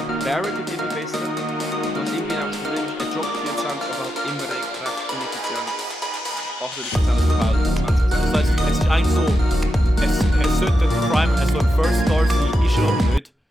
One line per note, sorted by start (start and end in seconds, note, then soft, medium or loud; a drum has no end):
0.00 0.14 D#1 loud
0.00 3.19 D#3 medium
0.00 3.19 F#4 medium
0.00 riser medium
0.09 0.24 A#3 medium
0.09 0.24 D#4 medium
0.09 0.24 F#4 medium
0.09 0.24 A#4 medium
0.09 0.24 F5 medium
0.09 0.24 F6 medium
0.21 0.38 D#1 loud
0.21 snare medium
0.21 open hi-hat loud
0.32 closed hi-hat soft
0.44 0.61 D#1 medium
0.44 0.59 A#3 medium
0.44 0.59 D#4 medium
0.44 0.59 F#4 medium
0.44 0.59 A#4 medium
0.44 0.59 F5 loud
0.44 0.59 F6 loud
0.44 snare medium
0.44 closed hi-hat medium
0.56 closed hi-hat soft
0.67 0.84 D#1 medium
0.67 snare medium
0.67 open hi-hat loud
0.79 0.94 A#3 medium
0.79 0.94 D#4 medium
0.79 0.94 F#4 medium
0.79 0.94 A#4 medium
0.79 0.94 F5 medium
0.79 0.94 F6 medium
0.79 closed hi-hat soft
0.90 1.07 D#1 medium
0.90 snare medium
0.90 closed hi-hat medium
1.02 closed hi-hat soft
1.14 1.31 D#1 medium
1.14 1.33 A#3 medium
1.14 1.33 D#4 medium
1.14 1.33 F#4 medium
1.14 1.33 A#4 medium
1.14 1.33 D#5 loud
1.14 1.33 D#6 loud
1.14 snare medium
1.14 open hi-hat loud
1.25 closed hi-hat medium
1.37 1.45 D#1 loud
1.37 3.21 G#3 medium
1.37 1.69 A#3 medium
1.37 1.69 D#4 medium
1.37 1.69 F#4 medium
1.37 1.69 A#4 medium
1.37 1.69 D#5 medium
1.37 1.69 D#6 medium
1.37 snare medium
1.37 closed hi-hat medium
1.49 closed hi-hat soft
1.60 1.77 D#2 loud
1.60 snare medium
1.60 open hi-hat loud
1.72 1.87 A#3 loud
1.72 1.87 D#4 medium
1.72 1.87 F#4 medium
1.72 1.87 A#4 medium
1.72 1.87 D#5 loud
1.72 1.87 D#6 loud
1.72 closed hi-hat medium
1.83 2.01 D#1 loud
1.83 snare medium
1.83 closed hi-hat medium
1.95 2.10 A#3 medium
1.95 2.10 D#4 medium
1.95 2.10 F#4 medium
1.95 2.10 A#4 medium
1.95 2.10 F5 medium
1.95 2.10 F6 medium
1.95 closed hi-hat soft
2.07 2.24 D#1 loud
2.07 snare medium
2.07 open hi-hat loud
2.18 closed hi-hat medium
2.30 2.47 D#1 medium
2.30 2.45 A#3 medium
2.30 2.45 D#4 medium
2.30 2.45 F#4 medium
2.30 2.45 A#4 medium
2.30 2.45 F5 loud
2.30 2.45 F6 loud
2.30 snare medium
2.30 closed hi-hat medium
2.42 closed hi-hat soft
2.53 2.70 D#1 medium
2.53 snare medium
2.53 open hi-hat loud
2.65 2.80 A#3 medium
2.65 2.80 D#4 medium
2.65 2.80 F#4 medium
2.65 2.80 A#4 medium
2.65 2.80 F5 medium
2.65 2.80 F6 medium
2.65 closed hi-hat soft
2.76 2.94 D#1 medium
2.76 snare medium
2.76 closed hi-hat medium
2.88 closed hi-hat soft
3.00 3.17 D#1 medium
3.00 3.19 A#3 medium
3.00 3.19 D#4 medium
3.00 3.19 F#4 medium
3.00 3.19 A#4 medium
3.00 3.19 D#5 loud
3.00 3.19 D#6 loud
3.00 snare medium
3.00 open hi-hat loud
3.11 closed hi-hat medium
3.23 3.32 A#1 loud
3.23 5.07 D3 medium
3.23 6.91 F3 medium
3.23 3.55 A#3 medium
3.23 3.55 D4 medium
3.23 3.55 F4 medium
3.23 5.07 F4 medium
3.23 3.55 A#4 medium
3.23 3.55 D5 medium
3.23 3.55 D6 medium
3.23 snare medium
3.23 closed hi-hat medium
3.35 snare medium
3.35 closed hi-hat soft
3.46 3.63 A#2 loud
3.46 snare medium
3.46 open hi-hat loud
3.58 3.73 A#3 loud
3.58 3.73 D4 medium
3.58 3.73 F4 medium
3.58 3.73 A#4 medium
3.58 3.73 D5 loud
3.58 3.73 D6 loud
3.58 snare medium
3.58 closed hi-hat medium
3.69 3.87 A#1 medium
3.69 snare medium
3.69 closed hi-hat medium
3.81 3.96 A#3 medium
3.81 3.96 D4 medium
3.81 3.96 F4 medium
3.81 3.96 A#4 medium
3.81 3.96 F5 medium
3.81 3.96 F6 medium
3.81 snare medium
3.93 4.10 A#1 loud
3.93 snare loud
3.93 open hi-hat loud
4.04 snare medium
4.04 closed hi-hat medium
4.16 4.33 A#1 medium
4.16 4.31 A#3 medium
4.16 4.31 D4 medium
4.16 4.31 F4 medium
4.16 4.31 A#4 medium
4.16 4.31 F5 loud
4.16 4.31 F6 loud
4.16 snare loud
4.16 closed hi-hat medium
4.28 snare medium
4.28 closed hi-hat soft
4.39 4.56 A#1 medium
4.39 snare medium
4.39 open hi-hat loud
4.51 4.66 A#3 medium
4.51 4.66 D4 medium
4.51 4.66 F4 medium
4.51 4.66 A#4 medium
4.51 4.66 F5 medium
4.51 4.66 F6 medium
4.51 snare medium
4.51 closed hi-hat medium
4.63 4.80 A#1 medium
4.63 snare loud
4.63 closed hi-hat medium
4.74 snare medium
4.74 closed hi-hat soft
4.86 5.03 A#1 medium
4.86 5.06 A#3 medium
4.86 5.06 D4 medium
4.86 5.06 F4 medium
4.86 5.06 A#4 medium
4.86 5.06 D5 loud
4.86 5.06 D6 loud
4.86 snare loud
4.86 open hi-hat loud
4.97 snare medium
4.97 closed hi-hat medium
5.09 5.18 G#1 loud
5.09 6.93 B2 medium
5.09 5.41 B3 medium
5.09 5.41 D#4 medium
5.09 5.41 G#4 medium
5.09 6.93 G#4 loud
5.09 5.41 A#4 medium
5.09 5.41 B4 medium
5.09 5.41 B5 medium
5.09 snare loud
5.09 closed hi-hat medium
5.21 snare medium
5.21 closed hi-hat soft
5.32 5.49 G#2 loud
5.32 snare loud
5.32 open hi-hat loud
5.44 5.59 B3 medium
5.44 5.59 D#4 medium
5.44 5.59 G#4 medium
5.44 5.59 A#4 medium
5.44 5.59 B4 loud
5.44 5.59 B5 loud
5.44 snare medium
5.44 closed hi-hat medium
5.56 5.73 G#1 medium
5.56 snare loud
5.56 closed hi-hat medium
5.67 5.82 B3 medium
5.67 5.82 D#4 medium
5.67 5.82 G#4 medium
5.67 5.82 A#4 medium
5.67 5.82 B4 medium
5.67 5.82 B5 medium
5.67 snare medium
5.67 closed hi-hat soft
5.79 5.96 G#1 loud
5.79 snare loud
5.79 open hi-hat loud
5.90 snare medium
5.90 closed hi-hat medium
6.02 6.19 G#1 loud
6.02 6.17 B3 medium
6.02 6.17 D#4 medium
6.02 6.17 G#4 medium
6.02 6.17 A#4 medium
6.02 6.17 B4 loud
6.02 6.17 B5 loud
6.02 snare loud
6.02 closed hi-hat medium
6.02 reverse cymbal medium
6.14 snare loud
6.14 closed hi-hat soft
6.25 6.42 D#2 medium
6.25 6.49 B3 medium
6.25 6.49 D#4 medium
6.25 6.49 G#4 medium
6.25 6.49 A#4 medium
6.25 6.49 B4 loud
6.25 6.49 B5 loud
6.25 snare loud
6.25 open hi-hat loud
6.37 snare medium
6.37 closed hi-hat medium
6.72 snare medium
6.84 snare medium
6.95 7.04 D#1 loud
6.95 10.63 D#3 medium
6.95 13.18 F#3 medium
6.95 7.27 A#3 medium
6.95 7.27 D#4 medium
6.95 10.63 F#4 medium
6.95 7.27 F#4 medium
6.95 7.27 A#4 medium
6.95 7.27 D#5 medium
6.95 7.27 D#6 medium
6.95 kick loud
6.95 closed hi-hat medium
6.95 crash loud
7.07 closed hi-hat soft
7.18 7.35 D#2 loud
7.18 open hi-hat loud
7.30 7.45 A#3 loud
7.30 7.45 D#4 medium
7.30 7.45 F#4 medium
7.30 7.45 A#4 medium
7.30 7.45 D#5 loud
7.30 7.45 D#6 loud
7.30 closed hi-hat medium
7.42 7.59 D#1 loud
7.42 kick loud
7.42 snare loud
7.42 closed hi-hat medium
7.53 7.68 A#3 medium
7.53 7.68 D#4 medium
7.53 7.68 F#4 medium
7.53 7.68 A#4 medium
7.53 7.68 F5 medium
7.53 7.68 F6 medium
7.65 7.82 D#1 medium
7.65 open hi-hat loud
7.76 finger snap medium
7.76 closed hi-hat medium
7.88 8.05 D#1 medium
7.88 8.03 A#3 medium
7.88 8.03 D#4 medium
7.88 8.03 F#4 medium
7.88 8.03 A#4 medium
7.88 8.03 F5 loud
7.88 8.03 F6 loud
7.88 kick loud
7.88 closed hi-hat medium
8.00 closed hi-hat soft
8.11 8.28 D#1 medium
8.11 8.43 A#3 medium
8.11 8.43 D#4 medium
8.11 8.43 F#4 medium
8.11 8.43 A#4 medium
8.11 8.43 F#5 loud
8.11 8.43 F#6 loud
8.11 open hi-hat loud
8.23 closed hi-hat medium
8.34 8.52 D#1 loud
8.34 kick loud
8.34 snare loud
8.34 closed hi-hat medium
8.46 8.55 A#3 medium
8.46 8.55 D#4 medium
8.46 8.55 F#4 medium
8.46 8.55 A#4 medium
8.46 8.55 F#5 loud
8.46 8.55 F#6 loud
8.46 closed hi-hat soft
8.58 8.75 D#1 loud
8.58 8.78 A#3 loud
8.58 8.78 D#4 medium
8.58 8.78 F#4 medium
8.58 8.78 A#4 medium
8.58 8.78 D#5 loud
8.58 8.78 D#6 loud
8.58 finger snap medium
8.58 open hi-hat loud
8.69 closed hi-hat medium
8.81 8.90 D#1 medium
8.81 9.13 A#3 medium
8.81 9.13 D#4 medium
8.81 9.13 F#4 medium
8.81 9.13 A#4 medium
8.81 9.13 D#5 medium
8.81 9.13 D#6 medium
8.81 kick loud
8.81 closed hi-hat medium
8.93 closed hi-hat soft
9.04 9.21 D#2 loud
9.04 open hi-hat loud
9.16 9.31 A#3 medium
9.16 9.31 D#4 medium
9.16 9.31 F#4 medium
9.16 9.31 A#4 medium
9.16 9.31 D#5 loud
9.16 9.31 D#6 loud
9.16 closed hi-hat medium
9.28 9.45 D#1 medium
9.28 kick loud
9.28 snare loud
9.28 closed hi-hat medium
9.39 9.54 A#3 medium
9.39 9.54 D#4 medium
9.39 9.54 F#4 medium
9.39 9.54 A#4 medium
9.39 9.54 F5 medium
9.39 9.54 F6 medium
9.39 closed hi-hat soft
9.51 9.68 D#1 loud
9.51 open hi-hat loud
9.63 finger snap medium
9.63 closed hi-hat medium
9.74 9.91 D#1 medium
9.74 9.89 A#3 medium
9.74 9.89 D#4 medium
9.74 9.89 F#4 medium
9.74 9.89 A#4 medium
9.74 9.89 F5 medium
9.74 9.89 F6 loud
9.74 kick loud
9.74 closed hi-hat medium
9.86 closed hi-hat soft
9.97 10.14 D#1 medium
9.97 10.29 A#3 medium
9.97 10.29 D#4 medium
9.97 10.29 F#4 medium
9.97 10.29 A#4 medium
9.97 10.29 F#5 medium
9.97 10.29 F#6 loud
9.97 snare soft
9.97 open hi-hat loud
10.09 closed hi-hat medium
10.21 10.38 D#1 loud
10.21 kick loud
10.21 snare loud
10.21 closed hi-hat medium
10.32 10.41 A#3 loud
10.32 10.41 D#4 medium
10.32 10.41 F#4 medium
10.32 10.41 A#4 medium
10.32 10.41 F#5 loud
10.32 10.41 F#6 loud
10.32 closed hi-hat soft
10.44 10.61 D#1 loud
10.44 10.64 A#3 medium
10.44 10.64 D#4 medium
10.44 10.64 F#4 medium
10.44 10.64 A#4 medium
10.44 10.64 D#5 loud
10.44 10.64 D#6 loud
10.44 finger snap medium
10.44 open hi-hat loud
10.56 closed hi-hat medium
10.67 10.76 A#1 loud
10.67 12.51 D3 medium
10.67 10.99 A#3 medium
10.67 10.99 D4 medium
10.67 10.99 F4 medium
10.67 12.51 F4 loud
10.67 10.99 A#4 medium
10.67 10.99 D5 medium
10.67 10.99 D6 medium
10.67 kick loud
10.67 closed hi-hat medium
10.79 closed hi-hat soft
10.90 11.07 A#2 loud
10.90 open hi-hat loud
11.02 11.17 A#3 loud
11.02 11.17 D4 medium
11.02 11.17 F4 medium
11.02 11.17 A#4 medium
11.02 11.17 D5 loud
11.02 11.17 D6 loud
11.02 closed hi-hat medium
11.14 11.31 A#1 medium
11.14 kick loud
11.14 snare loud
11.14 closed hi-hat medium
11.25 11.40 A#3 medium
11.25 11.40 D4 medium
11.25 11.40 F4 medium
11.25 11.40 A#4 medium
11.25 11.40 F5 medium
11.25 11.40 F6 medium
11.37 11.54 A#1 loud
11.37 open hi-hat loud
11.49 finger snap medium
11.49 closed hi-hat medium
11.60 11.77 A#1 medium
11.60 11.75 A#3 medium
11.60 11.75 D4 medium
11.60 11.75 F4 medium
11.60 11.75 A#4 medium
11.60 11.75 F5 loud
11.60 11.75 F6 medium
11.60 kick loud
11.60 closed hi-hat medium
11.72 closed hi-hat soft
11.83 12.01 A#1 medium
11.83 12.16 A#3 medium
11.83 12.16 D4 medium
11.83 12.16 F4 medium
11.83 12.16 A#4 medium
11.83 12.16 G#5 loud
11.83 12.16 G#6 medium
11.83 open hi-hat loud
11.95 closed hi-hat soft
12.07 12.24 A#1 loud
12.07 kick loud
12.07 snare loud
12.07 closed hi-hat medium
12.18 12.27 A#3 medium
12.18 12.27 D4 medium
12.18 12.27 F4 medium
12.18 12.27 A#4 medium
12.18 12.27 G#5 loud
12.18 12.27 G#6 loud
12.18 closed hi-hat soft
12.30 12.47 A#1 loud
12.30 12.50 A#3 loud
12.30 12.50 D4 medium
12.30 12.50 F4 medium
12.30 12.50 A#4 medium
12.30 12.50 D5 loud
12.30 12.50 D6 loud
12.30 finger snap medium
12.30 open hi-hat loud
12.42 closed hi-hat medium
12.53 12.62 G#1 loud
12.53 13.18 B2 medium
12.53 12.85 B3 medium
12.53 12.85 D#4 medium
12.53 12.85 G#4 medium
12.53 13.18 G#4 medium
12.53 12.85 A#4 medium
12.53 12.85 B4 loud
12.53 12.85 B5 medium
12.53 kick loud
12.53 closed hi-hat medium
12.65 closed hi-hat soft
12.77 12.94 G#2 loud
12.77 open hi-hat loud
12.88 13.03 B3 loud
12.88 13.03 D#4 medium
12.88 13.03 G#4 medium
12.88 13.03 A#4 medium
12.88 13.03 B4 loud
12.88 13.03 B5 loud
12.88 closed hi-hat medium
13.00 13.17 G#1 loud
13.00 kick loud
13.00 snare loud
13.00 closed hi-hat medium
13.11 13.18 B3 medium
13.11 13.18 D#4 medium
13.11 13.18 G#4 medium
13.11 13.18 A#4 medium
13.11 13.18 B4 medium
13.11 13.18 B5 medium
13.11 closed hi-hat soft